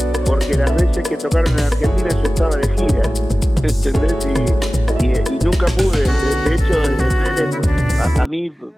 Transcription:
Already playing: B1 B3 D4 F#4 A4 C#5 D5
0.00 shaker
0.13 B3 D4 F#4 A4 C5, cross-stick, shaker
0.22 C#5
0.26 kick, shaker
0.41 snare, shaker
0.53 B1, shaker
0.66 B3 D4 F#4 A4 E5, cross-stick, shaker
0.79 kick, shaker
0.93 shaker
1.05 cross-stick, shaker
1.20 shaker
1.31 kick, shaker
1.46 B1, cross-stick, snare, mid tom, shaker
1.58 A1, snare, open hi-hat, shaker
1.72 cross-stick, shaker
1.83 F#1 A3 E4 F#4 G#4 C#5, kick, shaker
1.98 shaker
2.10 F#1, shaker
2.24 A3 E4 F#4 G#4 C#5, cross-stick, shaker
2.36 kick, shaker
2.51 shaker
2.63 F#1, cross-stick, shaker
2.77 G#3 E4 F#4 G#4 C#5, shaker
2.83 A3
2.89 F#1, kick, shaker
3.04 A1, cross-stick, shaker
3.16 shaker
3.30 F#1, shaker
3.42 kick, shaker
3.57 A1, mid tom, shaker
3.69 F#1, open hi-hat, shaker
3.82 shaker
3.94 F#1 A3 E4 F#4 G#4 C#5, kick, shaker
4.09 shaker
4.21 shaker
4.35 A3 E4 F#4 G#4 C#5, cross-stick, mid tom, shaker
4.47 kick, shaker
4.62 snare, shaker
4.74 A1, shaker
4.87 A3 E4 F#4 G#4 D#5, cross-stick, shaker
4.96 E5
5.00 A1, kick, shaker
5.15 F#1, shaker
5.26 cross-stick, shaker
5.41 F#1, shaker
5.53 kick, snare, shaker
5.67 A1, snare, shaker
5.79 F#1, snare, open hi-hat, shaker
5.93 F#1, snare, shaker
6.04 B1 D3 B3 C#4 F#4 G#4, kick, crash, shaker
6.13 A4
6.19 shaker
6.31 shaker
6.46 A1, cross-stick, shaker
6.58 A4, kick, shaker
6.72 A1, shaker
6.83 D3 B3 C#4 F#4, cross-stick, shaker
6.99 B1 F#4, shaker
7.10 kick, shaker
7.25 cross-stick, shaker
7.36 C#3 B3 F#4 C#5, shaker
7.42 D3
7.52 E4, shaker
7.63 D2 D4, kick, shaker
7.78 mid tom, shaker
7.90 B1, open hi-hat, shaker
8.04 D2 E4, shaker
8.15 B1 D3 B3 C#4 A4, kick, shaker

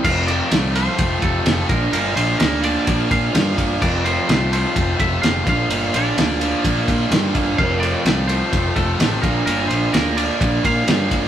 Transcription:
0.04 F1 F2 C3 F3 A3 C4 F4 F5, kick, crash
0.27 F3 A3 C4 F4 D5, ride
0.50 C2 F2 C3 F3 A3 C4 F4, snare, ride
0.74 F3 A3 C4 F4 C5, ride
0.98 F1 A3, kick, ride
1.21 F1 C3 F3 A3 C4 F4 A4, kick, ride
1.44 F1 F3 A3 C4 F4, snare, ride
1.68 A#1 A#2 D3 A#3 D4 F4 A#4, kick, ride
1.92 G1 A#2 D3 A#3 D4 F4 A#4, ride
2.15 A#1 F3 A#3 D4 F4 C5, ride
2.39 D2 A#2 D3 A#3 D4 F4 A#4, snare, ride
2.62 F3 A#3 D4 F4 D5, ride
2.86 A#1 A#3, kick, ride
3.09 A#2 A#3 D4 F4 F5, kick, ride
3.33 G2 D3 F3 A#3 D4 F4, snare, ride
3.57 G1 A#3, kick, ride
3.80 F1 F2 C3 F3 A3 C4 F4 D5, kick, crash
4.04 F3 A3 C4 F4 C5, ride
4.27 C2 F2 C3 F3 A3 C4 F4, snare, ride
4.51 F3 A3 C4 F4 C5, ride
4.75 F1 A3, kick, ride
4.99 F1 C3 F3 A3 C4 F4 E5, kick, ride
5.22 F1 F3 A3 C4 F4 F5, snare, ride
5.46 A#1 A#2 D3 A#3 D4 F4 F5, kick, ride
5.69 G1 A#2 D3 A#3 D4 F4, ride
5.93 A#1 F3 A#3 D4 F4 D5, ride
6.16 D2 A#2 D3 A#3 D4 F4, snare, ride
6.40 F3 A#3 D4 F4, ride
6.63 A#1 A#3, kick, ride
6.87 A#2 A#3 D4 F4 C5, kick, ride
7.10 G2 D3 F3 A#3 D4 F4, snare, ride
7.34 G1 A#3, kick, ride
7.57 F1 F2 C3 F3 A3 C4 F4 F5, kick, crash
7.80 A3 C4 F4 D5, ride
7.84 F3
8.05 C2 F2 C3 F3 A3 C4 F4, snare, ride
8.28 F3 A3 C4 F4 C5, ride
8.52 F1 A3, kick, ride
8.75 F1 C3 F3 A3 C4 F4 A4, kick, ride
8.99 A1 F3 A3 C4 F4, snare, ride
9.22 A#1 A#2 D3 A#3 D4 F4 A#4, kick, ride
9.46 G1 A#2 D3 A#3 D4 F4 A#4, ride
9.68 A#1 F3 A#3 D4 F4 C5, ride
9.93 D2 A#2 D3 A#3 D4 F4 A#4, snare, ride
10.16 F3 A#3 D4 F4 D5, ride
10.41 A#1 A#3, kick, ride
10.63 A#2 A#3 D4 F4 F5, kick, ride
10.86 G2 D3 F3 A#3 D4 F4, snare, ride
11.10 G1 A#3, kick, ride

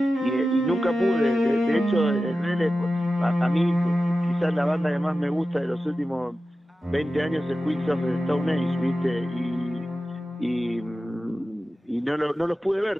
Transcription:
Already playing: C#4
0.16 C4
0.69 A#3
1.73 G#3
2.29 F3
6.82 F2
7.04 C3 F3

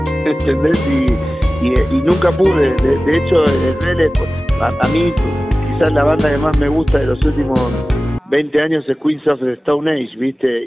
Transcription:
Already playing: D#2 D#3 C#4 D#4 F#4 A#4
0.06 C5, closed hi-hat
0.40 D#2, closed hi-hat
0.74 D#2 C#5, snare, closed hi-hat
1.08 D#2, kick, closed hi-hat
1.24 C5
1.42 D#2 C#5, kick, closed hi-hat
1.76 D#2, kick, closed hi-hat
2.10 D#2, snare, closed hi-hat
2.44 D#2 C#4 D#4 F#4 A#4 C5, closed hi-hat
2.78 F1 A3 C4 F4 A4, kick, closed hi-hat
2.94 A#4
3.13 F1 C5, closed hi-hat
3.47 F1, snare, closed hi-hat
3.81 F1, closed hi-hat
4.15 F1 D#5, kick, closed hi-hat
4.49 F1 C#5, kick, closed hi-hat
4.83 A1 C5, snare, closed hi-hat
5.17 F#1 A3 C4 F4 G#4 A4, kick, closed hi-hat
5.51 G#1 G#2 C4 D#4 F#4 G#4, kick, closed hi-hat
5.85 G#1, closed hi-hat
6.19 G#1, snare, closed hi-hat
6.54 G#1, kick, closed hi-hat
6.88 G#1, kick, closed hi-hat
7.22 G#1 F4 A#4, kick, closed hi-hat
7.39 F#4 C5
7.56 C2, snare, closed hi-hat
7.73 A#4 D#5
7.90 A#1 A#2 A#3 C#4 F4 G#4, kick, closed hi-hat

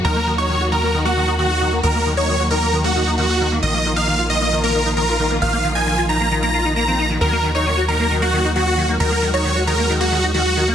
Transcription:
Already playing: F#3 A#3 F#4
0.05 D#2 D#3 A#4
0.16 A#3
0.27 D#3
0.38 D#4 C#5
0.49 D#3
0.61 F#4
0.72 D#3 A#4
0.83 A#3
0.94 D#3
1.05 A#3 F#4
1.17 D#3
1.28 D#4
1.39 D#3 F#4
1.50 F#4
1.61 D#3
1.73 A#3
1.83 D#2 D#3 A#4
1.95 A#3
2.06 D#3
2.17 D#4 C#5
2.29 D#3
2.40 F#4
2.51 D#3 A#4
2.62 A#3
2.73 D#3
2.84 A#3 F#4
2.96 D#3
3.07 D#4
3.18 D#3 F#4
3.30 F#4
3.41 D#3
3.52 A#3
3.63 A#1 D#3 F3 F4 D#5
3.74 A#3
3.85 D#3
3.96 D#4 F5
4.08 D#3
4.19 F4
4.30 D#3 D#5
4.41 A#3
4.52 D#3
4.64 A#3 A#4
4.75 D#3
4.86 D#4
4.97 D#3 A#4
5.08 F4
5.20 D#3
5.31 A#3
5.42 A#1 D#3 F5
5.53 A#3
5.64 D#3
5.75 D#4 G#5
5.87 D#3
5.98 F4
6.09 D#3 A#5
6.20 A#3
6.31 D#3
6.43 A#3 A#5
6.54 F4
6.65 D#4
6.76 A#3 A#5
6.88 C4
6.99 D#4
7.10 D#3
7.21 D#2 D#3 F#3 A#3 F#4 A#4
7.32 A#3
7.43 D#3
7.55 D#4 C#5
7.66 D#3
7.77 F#4
7.88 D#3 A#4
7.99 A#3
8.11 D#3
8.22 A#3 F#4
8.33 D#3
8.44 D#4
8.56 D#3 F#4
8.67 F#4
8.78 D#3
8.89 A#3
9.00 D#2 D#3 G#3 A#4
9.11 A#3
9.22 D#3
9.34 D#4 C#5
9.45 D#3
9.56 F#4
9.67 D#3 A#4
9.78 A#3
9.90 D#3
10.01 A#3 F#4
10.12 D#3
10.23 D#4
10.34 D#3 F#4
10.45 F#4
10.57 D#3
10.68 A#3

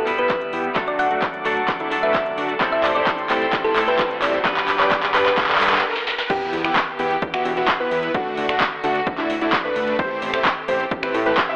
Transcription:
Already playing: B3 E4 F#4 G4 E5 B5, riser
0.05 E1 G3 B3 E4 B4, open hi-hat
0.18 B3 E4 B4, closed hi-hat
0.30 kick, clap, closed hi-hat
0.41 closed hi-hat
0.53 E2 B3 E4 G4, open hi-hat
0.64 closed hi-hat
0.75 F#3 A3 D4 F#4 A4 F#5 D6, kick, clap, closed hi-hat
0.87 D5, closed hi-hat
0.99 D2 F#5, open hi-hat
1.11 A3 D4 F#4, closed hi-hat
1.22 kick, clap, closed hi-hat
1.34 closed hi-hat
1.45 D2 F#3 A3 D4 F#4 A4, open hi-hat
1.68 D2, kick, clap, closed hi-hat
1.80 A3 D4 E4, closed hi-hat
1.90 D1 F#3 A3 D4 A4, open hi-hat
2.03 A3 D4 B4 E5
2.15 kick, clap, closed hi-hat
2.26 closed hi-hat
2.37 D2 A3 D4 F#4, open hi-hat
2.49 closed hi-hat
2.59 A2 G3 A3 C4 E4 G4 A4 C5 G5 C6, kick, clap, closed hi-hat
2.72 E5, closed hi-hat
2.84 A1 D5, clap, open hi-hat
2.95 A3 C4 E4 G4 C5 D5, closed hi-hat
3.07 kick, clap, closed hi-hat
3.18 closed hi-hat
3.29 A1 A2 G3 A3 C4 E4 G4 A4 C5, clap, open hi-hat
3.42 closed hi-hat
3.53 A1, kick, clap, closed hi-hat
3.64 A3 C4 E4 G4 A4 B4, closed hi-hat
3.75 A2 G3 C4 E4 A4, clap, open hi-hat
3.88 A3 C4 E4 G4 B4 E5, closed hi-hat
3.99 kick, clap, closed hi-hat
4.11 closed hi-hat
4.22 A1 A3 C4 E4 G4 C5 D5, clap, open hi-hat
4.34 closed hi-hat
4.44 G2 G3 B3 D4 G4 B4 G5 D6, kick, clap, closed hi-hat
4.57 clap, closed hi-hat
4.68 G1, clap, open hi-hat
4.79 D4 G4 B4 D5, clap, closed hi-hat
4.91 kick, clap, closed hi-hat
5.03 clap, closed hi-hat
5.14 G1 G2 G3 B3 D4 G4 B4, clap, open hi-hat
5.26 B4, clap, closed hi-hat
5.37 G1, kick, clap, closed hi-hat
5.44 clap
5.49 D4 G4 A4, clap, closed hi-hat
5.55 clap
5.60 G2 G3 B3 D4 B4, clap, open hi-hat
5.67 clap
5.72 D4 G4 A4, clap
5.78 clap
5.96 snare
6.07 snare
6.18 snare
6.30 E3 B3 E4 G4, kick, closed hi-hat, crash, sub drop
6.53 E2, open hi-hat
6.64 B3 E4 G4, finger snap, closed hi-hat
6.76 kick, clap, closed hi-hat
6.99 E2 B3 E4 G4, open hi-hat
7.11 closed hi-hat
7.22 E2, kick, closed hi-hat
7.34 B3 E4 F#4, finger snap
7.45 E1, open hi-hat
7.57 B3 E4 F#4, closed hi-hat
7.68 kick, clap, closed hi-hat
7.80 B3 E4 B4
7.91 E2, open hi-hat
8.03 closed hi-hat
8.14 D3 A3 D4 F#4, kick, closed hi-hat
8.37 D2, open hi-hat
8.49 A3 D4 F#4, finger snap, closed hi-hat
8.60 kick, clap, closed hi-hat
8.84 D2 A3 D4 F#4, open hi-hat
8.95 closed hi-hat
9.07 D2, kick, closed hi-hat
9.18 A3 D4 E4, clap
9.30 D1, open hi-hat
9.41 A3 D4 E4, closed hi-hat
9.53 kick, clap, closed hi-hat
9.64 A3 D4 B4
9.76 D2, open hi-hat
9.88 closed hi-hat
9.99 C3 A3 C4 E4 G4 C5, kick, closed hi-hat
10.22 A1, open hi-hat
10.33 A3 C4 E4 G4 C5, finger snap, closed hi-hat
10.45 kick, clap, closed hi-hat
10.68 A1 A3 C4 E4 G4 C5, open hi-hat
10.80 closed hi-hat
10.91 A1, kick, closed hi-hat
11.03 A3 C4 E4 G4 B4, finger snap
11.14 A2, open hi-hat
11.26 A3 C4 E4 G4 B4, closed hi-hat
11.37 kick, clap, closed hi-hat
11.49 A3 C4 E4 G4 E5

